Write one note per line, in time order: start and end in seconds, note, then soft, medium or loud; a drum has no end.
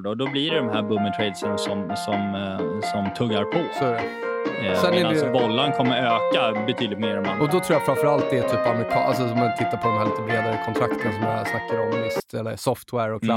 0.26 high bongo medium
0.26 claves medium
0.49 0.87 G#3 medium
0.49 0.87 G#4 medium
0.49 0.88 A#4 medium
0.49 high bongo soft
0.73 high bongo medium
0.96 1.34 F3 medium
0.96 1.34 F4 medium
0.96 1.34 F5 medium
0.96 high bongo soft
1.19 high bongo medium
1.19 claves medium
1.42 1.80 G#3 medium
1.42 1.81 G#4 medium
1.42 1.81 A#4 medium
1.66 high bongo medium
1.66 low bongo medium
1.89 2.08 F3 medium
1.89 2.08 F4 medium
1.89 2.09 F5 medium
1.89 high bongo soft
2.12 2.50 F3 medium
2.12 2.50 F4 medium
2.12 2.50 F5 medium
2.12 high bongo medium
2.12 claves medium
2.36 high bongo soft
2.58 2.78 A3 medium
2.58 2.78 A4 medium
2.58 2.78 C5 medium
2.58 high bongo medium
2.82 3.20 F3 medium
2.82 3.20 F4 medium
2.82 3.21 F5 medium
2.82 high bongo soft
2.82 claves medium
3.05 high bongo medium
3.29 3.67 A3 medium
3.29 3.67 A4 medium
3.29 3.68 C5 medium
3.29 high bongo soft
3.52 4.00 A4 medium
3.52 high bongo medium
3.52 low bongo medium
3.52 claves medium
3.75 3.94 F3 medium
3.75 3.95 F4 medium
3.75 3.95 F5 medium
3.98 4.06 A#1 medium
3.98 4.46 A#4 medium
3.98 high bongo medium
3.98 high conga soft
3.98 claves medium
3.98 maracas medium
4.22 4.60 A#3 medium
4.22 4.60 A#4 medium
4.22 4.61 C5 medium
4.22 high bongo soft
4.22 high conga soft
4.22 maracas soft
4.45 4.77 C#5 loud
4.45 high bongo medium
4.45 high conga medium
4.45 maracas medium
4.68 4.76 D#2 medium
4.68 4.88 A#3 medium
4.68 4.88 A#4 medium
4.68 4.88 D#5 medium
4.68 high bongo soft
4.68 high conga medium
4.68 maracas soft
4.77 5.35 C5 medium
4.91 5.11 F#3 medium
4.91 5.11 F#4 medium
4.91 5.11 F#5 medium
4.91 high bongo medium
4.91 high conga soft
4.91 claves medium
4.91 maracas medium
5.15 5.53 A#3 medium
5.15 5.54 A#4 medium
5.15 5.54 D#5 medium
5.15 high conga soft
5.15 maracas soft
5.38 5.46 F2 medium
5.38 5.85 A#4 medium
5.38 high bongo medium
5.38 low bongo medium
5.38 high conga medium
5.38 maracas medium
5.61 5.81 F3 medium
5.61 5.81 F4 medium
5.61 5.82 F5 medium
5.61 high bongo soft
5.61 high conga medium
5.61 maracas soft
5.85 6.24 F3 medium
5.85 6.24 F4 medium
5.85 5.92 A4 medium
5.85 6.24 F5 medium
5.85 high bongo medium
5.85 claves medium
5.85 maracas medium
6.08 6.98 C5 medium
6.08 high bongo soft
6.08 high conga soft
6.08 maracas soft
6.31 6.51 A3 medium
6.31 6.51 A4 medium
6.31 6.51 C5 medium
6.31 high bongo medium
6.31 high conga medium
6.31 maracas medium
6.55 6.63 F#2 medium
6.55 6.93 F#3 medium
6.55 6.94 F#4 medium
6.55 6.94 F#5 medium
6.55 high bongo soft
6.55 high conga soft
6.55 claves medium
6.55 maracas soft
6.78 high bongo medium
6.78 high conga soft
6.78 maracas medium
7.02 7.40 A#3 medium
7.02 7.40 A#4 medium
7.02 7.41 C#5 medium
7.02 high bongo soft
7.02 high conga soft
7.02 maracas soft
7.24 7.33 D#2 medium
7.24 7.69 G#4 medium
7.24 high bongo medium
7.24 low bongo medium
7.24 high conga medium
7.24 claves medium
7.24 maracas medium
7.48 7.87 F#3 medium
7.48 7.87 F#4 medium
7.48 7.87 F#5 medium
7.48 high conga medium
7.48 maracas soft
7.72 8.16 A#4 medium
7.72 high bongo medium
7.72 high conga soft
7.72 claves medium
7.72 maracas medium
7.95 8.34 A#3 medium
7.95 8.34 A#4 medium
7.95 8.34 D#5 medium
7.95 high bongo soft
7.95 high conga soft
7.95 maracas soft
8.18 8.49 C#5 medium
8.18 high bongo medium
8.18 high conga medium
8.18 maracas medium
8.42 8.50 C2 medium
8.42 8.61 C4 medium
8.42 8.61 C5 medium
8.42 8.61 D#5 medium
8.42 high bongo soft
8.42 high conga medium
8.42 maracas soft
8.50 8.90 D#5 medium
8.65 8.85 F#3 medium
8.65 8.85 F#4 medium
8.65 8.85 F#5 medium
8.65 high bongo medium
8.65 high conga soft
8.65 claves medium
8.65 maracas medium
8.88 9.27 C4 medium
8.88 9.27 C5 medium
8.88 9.27 D#5 medium
8.88 9.36 F5 loud
8.88 high conga soft
8.88 maracas soft
9.12 9.20 F2 medium
9.12 high bongo medium
9.12 low bongo medium
9.12 high conga medium
9.12 maracas medium
9.35 9.55 F3 medium
9.35 9.55 F4 medium
9.35 9.55 F5 medium
9.35 9.80 F5 loud
9.35 high bongo soft
9.35 high conga medium
9.35 maracas soft
9.58 9.97 F3 medium
9.58 9.97 F4 medium
9.58 9.97 F5 medium
9.58 high bongo medium
9.58 high conga soft
9.58 claves medium
9.58 maracas medium
9.82 10.31 C5 medium
9.82 high bongo soft
9.82 high conga soft
9.82 maracas soft
10.05 10.25 A3 medium
10.05 10.25 A4 medium
10.05 10.25 C5 medium
10.05 high bongo medium
10.05 high conga medium
10.05 maracas medium
10.28 10.36 A2 medium
10.28 10.67 F3 medium
10.28 10.67 F4 medium
10.28 10.95 A4 medium
10.28 10.67 F5 medium
10.28 high bongo soft
10.28 high conga soft
10.28 claves medium
10.28 maracas soft
10.52 high bongo medium
10.52 high conga soft
10.52 maracas medium
10.75 10.83 A2 medium
10.75 11.13 A3 medium
10.75 11.14 A4 medium
10.75 11.14 C5 medium
10.75 high bongo medium
10.75 high conga soft
10.75 maracas soft
10.91 high bongo medium
10.98 11.06 A#2 medium
10.98 11.43 A4 medium
10.98 high conga medium
10.98 claves medium
10.98 maracas medium
11.06 low bongo medium
11.22 11.60 F3 medium
11.22 11.60 F4 medium
11.22 11.61 F5 medium
11.22 low bongo medium
11.22 high conga medium
11.22 maracas soft
11.45 11.89 A#4 medium
11.45 high bongo medium
11.45 high conga soft
11.45 claves medium
11.45 maracas medium
11.68 12.07 A#3 medium
11.68 12.07 A#4 medium
11.68 12.07 C#5 medium
11.68 high bongo soft
11.68 high conga soft
11.68 maracas soft
11.92 12.20 C#5 medium
11.92 high bongo medium
11.92 high conga medium
11.92 maracas medium
12.15 12.20 C2 medium
12.15 12.20 G3 medium
12.15 12.20 G4 medium
12.15 12.20 A#4 medium
12.15 high bongo soft
12.15 high conga medium
12.15 maracas soft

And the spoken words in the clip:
Då, då blir det de här booming tradesen som, som, eh, som tuggar på. så. Eh, Medan det- vollan kommer öka betydligt mer än andra. Och då tror jag framförallt det är typ amerikan, alltså om man tittar på de här lite bredare kontrakten som jag snackade om, visst, eller software och Mm.